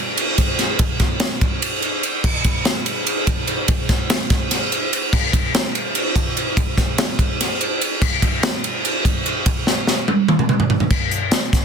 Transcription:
0.17 ride
0.38 kick, ride
0.59 snare, ride
0.79 kick, ride
1.00 kick, snare, ride
1.20 snare, ride
1.41 kick, ride
1.62 ride
1.82 ride
2.03 ride
2.24 kick, crash
2.44 kick, ride
2.65 snare, ride
2.86 ride
3.07 ride
3.27 kick, ride
3.47 ride
3.68 kick, ride
3.89 kick, snare, ride
4.10 snare, ride
4.30 kick, snare, ride
4.51 snare, ride
4.72 ride
4.93 ride
5.13 kick, crash
5.33 kick, ride
5.54 snare, ride
5.75 ride
5.95 ride
6.16 kick, ride
6.37 ride
6.57 kick, ride
6.78 kick, snare, ride
6.98 snare, ride
7.19 kick, ride
7.41 snare, ride
7.61 ride
7.81 ride
8.02 kick, crash
8.22 kick, ride
8.43 snare, ride
8.64 ride
8.85 ride
9.05 kick, ride
9.26 ride
9.46 kick, ride
9.67 snare
9.87 snare
10.08 high tom
10.28 mid tom
10.39 mid tom
10.49 mid tom
10.60 floor tom
10.70 floor tom
10.80 floor tom
10.90 kick, crash
11.11 closed hi-hat
11.31 snare, closed hi-hat
11.53 kick, snare, closed hi-hat

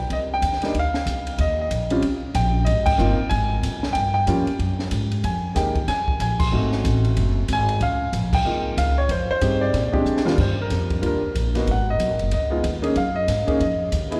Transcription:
Already playing: G5
0.10 C2 D#5, kick, ride
0.34 G5
0.42 D#2, kick, hi-hat pedal, ride
0.53 snare
0.62 G3 A#3 D4 D#4, snare, ride
0.74 D2, kick, ride
0.79 F5
0.94 snare
1.06 C2, kick, hi-hat pedal, ride
1.27 ride
1.38 D#2 D#5, kick, ride
1.61 D#5
1.70 A#1, kick, hi-hat pedal, ride
1.90 G3 C4 C#4 F4, ride
2.02 C2, kick, ride
2.34 A#1 G5, kick, hi-hat pedal, ride
2.65 G#1 D#5, kick, ride
2.86 G5, kick, crash
2.98 G1 A#3 C4 D#4 F4, hi-hat pedal
3.19 muted upright bass stroke
3.29 G#1 G#5, kick, ride
3.63 C2, kick, hi-hat pedal, ride
3.83 snare
3.93 G2 G5, kick, ride
4.14 G5
4.27 F2 G3 A#3 C#4 F4, kick, hi-hat pedal, ride
4.46 muted upright bass stroke, ride
4.59 F#2, kick, ride
4.79 snare
4.91 G#2, kick, hi-hat pedal, ride
5.12 ride
5.24 F2 G#5, kick, ride
5.55 D#2 G#3 A#3 D#4 G4 G5, kick, snare, hi-hat pedal, ride
5.75 kick, ride
5.88 C2 G#5, kick, snare, ride
6.08 kick
6.20 A#1 G#5, kick, hi-hat pedal, ride
6.40 C6, kick, crash
6.52 G#1 A3 C4 D#4 F#4
6.72 snare
6.84 A1, kick, hi-hat pedal, ride
7.05 ride
7.17 F#1, kick, ride
7.48 G#1, kick, hi-hat pedal, ride
7.53 G#5
7.69 ride
7.80 C#2 F5, kick, ride
8.13 A#1, kick, hi-hat pedal, ride
8.33 G5, kick, crash
8.45 C2 G#3 A#3 D#4 F4
8.77 C#2 F5, kick, hi-hat pedal, ride
8.98 C#5
9.09 F2 C5, kick, ride
9.30 C5, muted upright bass stroke
9.41 G2 C4 D#4 G4 G#4, kick, hi-hat pedal, ride
9.61 D5
9.74 A#2, kick, snare, ride
9.92 G#3 C4 D4 G4, kick
10.05 D3, hi-hat pedal
10.17 snare
10.25 D#2 G3 A#3 D4 F4, snare
10.38 G2 C5, kick, crash
10.62 A#4
10.70 F2, kick, snare, hi-hat pedal, ride
10.90 kick, ride
11.01 D#2 G3 A#3 D4 F4, kick, ride
11.06 A#4
11.22 muted upright bass stroke
11.35 A#1, kick, hi-hat pedal, ride
11.55 A#3 B3 D#4 F#4, snare, ride
11.67 G#1, kick, ride
11.71 F#5
11.90 D#5
11.99 B1, kick, hi-hat pedal, ride
12.11 G#1
12.19 F#1, ride
12.31 C#2 D#5, kick, ride
12.50 G#3 B3 D#4 F4
12.63 D#2, kick, hi-hat pedal, ride
12.82 A#3 C#4 D#4 G#4, ride
12.96 F#2 F5, kick, ride
13.16 D#5
13.28 G#2, kick, snare, hi-hat pedal, ride
13.47 A#3 C#4 D#4 G#4, muted upright bass stroke, kick, ride
13.60 F2 D#5, kick, ride
13.92 D#2, kick, hi-hat pedal, ride
14.10 B3 D#4 E4 G#4, ride

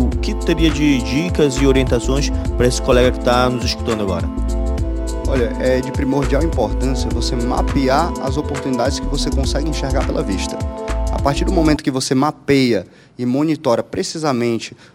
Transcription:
Already playing: A5
0.00 shaker
0.12 A1 A3 C4 F4 E5, kick, shaker
0.30 shaker
0.41 shaker
0.58 A1 E4, udu, shaker
0.70 C4, kick, clap, shaker
0.88 A3, shaker
0.99 C2, shaker
1.17 shaker
1.29 kick, shaker
1.46 F4, shaker
1.57 A1, clap, shaker
1.75 udu, shaker
1.87 E4, kick, shaker
2.04 A1, shaker
2.14 E3 A3 C4, shaker
2.34 udu, shaker
2.45 A1 A3 C4 F4, kick, shaker
2.63 shaker
2.74 shaker
2.91 A1 E4, udu, shaker
3.03 C4, kick, clap, shaker
3.21 A3, shaker
3.32 C2, shaker
3.50 shaker
3.61 kick, shaker
3.79 F4, udu, shaker
3.91 clap, shaker
4.07 A3 C4, udu, shaker
4.20 C4, kick, shaker
4.37 A1, shaker
4.48 A1 F4, shaker
4.66 C2 A4, shaker
4.76 A1 C3 A3 E4 B4 A5, kick, closed hi-hat, shaker
4.96 shaker
5.08 shaker
5.24 A1 C4, closed hi-hat, udu, shaker
5.36 B3, kick, clap, closed hi-hat, shaker
5.53 A3, shaker
5.65 C2, shaker
5.83 closed hi-hat, shaker
5.94 kick, closed hi-hat, shaker
6.11 A4, shaker
6.23 A1, clap, shaker
6.40 closed hi-hat, udu, shaker
6.52 C4, kick, closed hi-hat, shaker
6.70 A1, shaker
6.81 C3 A3 B3, shaker
6.99 closed hi-hat, udu, shaker
7.09 A1 C3 A3 E4 B4 B5, kick, closed hi-hat, shaker
7.29 shaker
7.40 shaker
7.57 A1 C4, closed hi-hat, shaker
7.68 B3, kick, clap, closed hi-hat, shaker
7.86 A3, shaker
7.98 C2, shaker
8.15 closed hi-hat, shaker
8.27 kick, closed hi-hat, shaker
8.44 A4, udu, shaker
8.56 clap, shaker
8.73 closed hi-hat, shaker
8.85 C4, kick, closed hi-hat, shaker
9.03 E1, shaker
9.13 C3 A3 B3, shaker
9.32 C2, closed hi-hat, shaker
9.43 A1 A3 C4 F4 E5 A5, kick, closed hi-hat, shaker
9.61 shaker
9.73 shaker
9.90 A1 E4, closed hi-hat, udu, shaker
10.02 C4, kick, clap, closed hi-hat, shaker
10.19 A3, shaker
10.31 C2, shaker
10.49 closed hi-hat, shaker
10.60 kick, closed hi-hat, shaker
10.77 A4, shaker
10.89 A1, clap, shaker
11.06 closed hi-hat, udu, shaker
11.18 E4, kick, closed hi-hat, shaker
11.36 A1, shaker
11.46 E3 A3 C4, shaker
11.65 closed hi-hat, udu, shaker

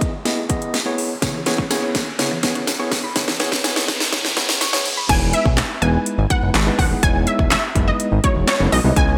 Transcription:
Already playing: B3 E4 G#4 D#5, downlifter, riser
0.01 kick, closed hi-hat
0.25 B3 E4 G#4 D#5, snare, closed hi-hat
0.49 B3 E4 G#4 D#5, kick, closed hi-hat
0.62 closed hi-hat
0.74 snare, closed hi-hat
0.86 B3 E4 G#4 C#5
0.98 open hi-hat
1.22 C#3 B3 E4 G#4 C#5, kick, snare, closed hi-hat, tambourine
1.34 E3
1.46 B3 E4 G#4 C#5, snare, closed hi-hat, tambourine
1.58 C#4, kick
1.70 B3 E4 G#4 C#5, snare, closed hi-hat, tambourine
1.83 C#5
1.95 kick, snare, closed hi-hat, tambourine
2.19 C#3 B3 E4 G#4 C#5, snare, closed hi-hat, tambourine
2.31 E3
2.43 B3 E4 G#4 C#5, kick, snare, closed hi-hat
2.55 C#4, closed hi-hat
2.67 snare, closed hi-hat, tambourine
2.79 B3 E4 G#4 C#5
2.92 kick, snare, open hi-hat, tambourine
3.04 B5
3.16 C#3 B3 E4 G#4 C#5, kick, snare, closed hi-hat, tambourine
3.28 E3, snare
3.40 B3 E4 G#4 C#5, snare, closed hi-hat, tambourine
3.52 C#4, kick, snare
3.64 B3 E4 G#4 C#5, snare, closed hi-hat, tambourine
3.76 C#5, snare
3.88 kick, snare, closed hi-hat, tambourine
4.00 snare
4.12 C#3 B3 E4 G#4 C#5, kick, snare, closed hi-hat, tambourine
4.25 E3, snare
4.37 B3 E4 G#4 C#5, kick, snare, closed hi-hat, tambourine
4.49 C#4, snare
4.61 C#6, snare, closed hi-hat, tambourine
4.73 B3 E4 G#4 C#5, snare
4.85 open hi-hat, tambourine
4.97 B5
5.09 E1 G#3 B3 D#4 E4 B4 G#5, kick, closed hi-hat, crash
5.33 E5, closed hi-hat
5.46 B1, kick
5.57 snare, clap, closed hi-hat
5.82 E1 G#3 B3 D#4 E4 B4 G#5, closed hi-hat
6.06 closed hi-hat
6.18 G#1
6.30 G#3 B3 D#4 E4 B4 F#5, kick, closed hi-hat
6.42 F#1
6.54 G#1, snare, clap, closed hi-hat
6.66 G#3 B3 D#4 E4 B4
6.79 D#1 F#5, kick, open hi-hat
6.91 G#3 B3 D#4 E4 G#4
7.03 E1 G#3 B3 D#4 E4 C#5 G#5, kick, closed hi-hat
7.27 E5, closed hi-hat
7.39 E1, kick
7.50 E5, snare, clap, closed hi-hat
7.75 F#1 G#3 B3 D#4 E4 B4, kick, closed hi-hat
7.88 D#5
8.00 closed hi-hat
8.12 G#1
8.24 G#3 B3 D#4 E4 F#4 C#5, kick, closed hi-hat
8.36 E1
8.48 C#5, snare, clap, closed hi-hat
8.60 F#1 G#3 B3 D#4 E4 B4
8.72 B1 D#5, open hi-hat
8.84 C2 G#3 B3 D#4 E4 B4
8.96 C#2 G#3 B3 C#4 E4 B4 G#5, kick, closed hi-hat

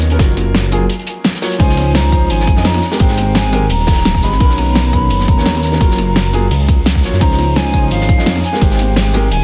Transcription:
Already playing: D#2
0.02 open hi-hat, tambourine
0.10 D#3 B3 C#4 A#4, closed hi-hat
0.18 F#1 F#3 A#3 F4 A#4, kick, snare, closed hi-hat
0.37 snare, closed hi-hat, tambourine
0.55 snare, closed hi-hat
0.71 F#3 A#3 F4 G#4, snare, closed hi-hat, open hi-hat, tambourine
0.90 closed hi-hat
0.99 closed hi-hat
1.07 closed hi-hat, tambourine
1.24 snare, closed hi-hat
1.34 snare
1.41 F#3 A#3 F4 C#5, snare, closed hi-hat, open hi-hat, tambourine
1.52 closed hi-hat, tambourine
1.58 C#2 F3 C#4 D#4 C5 G#5, kick, closed hi-hat, ride bell
1.69 snare
1.77 snare, closed hi-hat, open hi-hat, tambourine
1.95 A#5, snare, closed hi-hat, ride bell
2.11 F3 C#4 D#4 C5, kick, closed hi-hat, open hi-hat, tambourine
2.30 G#1 G#5, closed hi-hat, ride bell
2.40 snare
2.47 kick, closed hi-hat, tambourine
2.56 F2 F3 C#4 D#4 D#5, snare
2.65 A#5, snare, closed hi-hat, ride bell
2.74 snare
2.82 snare, closed hi-hat, open hi-hat, tambourine
2.91 G#3 C4 G4 A#4, snare
2.99 G#1 G#3 C4 G4 C5 G5, kick, closed hi-hat, ride bell
3.08 snare
3.17 snare, closed hi-hat, tambourine
3.35 G#5, snare, closed hi-hat, ride bell
3.52 G#3 C4 G4 A#4, snare, closed hi-hat, open hi-hat, tambourine
3.70 D#1 A#5, closed hi-hat, ride bell
3.80 closed hi-hat
3.87 kick, snare, closed hi-hat, tambourine
3.92 snare, closed hi-hat
3.96 snare, closed hi-hat
4.05 D#1, snare, closed hi-hat, ride bell
4.15 kick, snare
4.22 G#1 G#3 C4 G4 D#5 B5, snare, closed hi-hat, open hi-hat, tambourine
4.32 snare
4.39 B1 D#3 B3 C#4 A#4, kick, closed hi-hat, ride bell
4.49 snare
4.58 A#5, snare, closed hi-hat, open hi-hat, tambourine
4.75 snare, closed hi-hat, ride bell
4.92 D#3 A#3 B3 C#4 B5, kick, closed hi-hat, open hi-hat, tambourine
5.10 F#1, closed hi-hat, ride bell
5.20 snare
5.28 A#5, kick, closed hi-hat, tambourine
5.37 D#2 D#3 B3 C#4 C#5, snare
5.46 snare, closed hi-hat, ride bell
5.55 snare
5.63 A#5, snare, closed hi-hat, open hi-hat, tambourine
5.72 D#3 B3 C#4 A#4, snare
5.80 F#1 F#3 A#3 F4 A#4, kick, closed hi-hat, ride bell
5.91 snare
5.98 snare, closed hi-hat, tambourine
6.16 snare, closed hi-hat, ride bell
6.33 F#3 A#3 F4 G#4, snare, closed hi-hat, open hi-hat, tambourine
6.51 C#2, closed hi-hat, ride bell
6.60 closed hi-hat
6.68 kick, closed hi-hat, tambourine
6.86 snare, closed hi-hat, ride bell
6.95 kick, snare
7.03 G#1 F#3 A#3 F4 C#5, snare, closed hi-hat, open hi-hat, tambourine
7.13 F#2, snare
7.20 C#2 F3 C#4 D#4 C5 A#5, kick, closed hi-hat, ride bell
7.31 snare
7.38 snare, closed hi-hat, open hi-hat, tambourine
7.56 G#5, snare, closed hi-hat, ride bell
7.73 F3 C#4 D#4 C5, kick, closed hi-hat, open hi-hat, tambourine
7.91 G#1 F5, closed hi-hat, ride bell
8.00 snare
8.09 kick, closed hi-hat, tambourine
8.18 F2 F3 C#4 D#4 D#5, snare
8.26 snare, closed hi-hat, ride bell
8.36 snare
8.44 G#5, snare, closed hi-hat, open hi-hat, tambourine
8.53 G#3 C4 G4 A#4, snare
8.60 G#1 G#3 C4 G4 C5 G5, kick, closed hi-hat, ride bell
8.71 snare
8.79 snare, closed hi-hat, tambourine
8.96 snare, closed hi-hat, ride bell
9.14 G#3 C4 G4 A#4, snare, closed hi-hat, open hi-hat, tambourine
9.31 D#1 G#5, closed hi-hat, ride bell

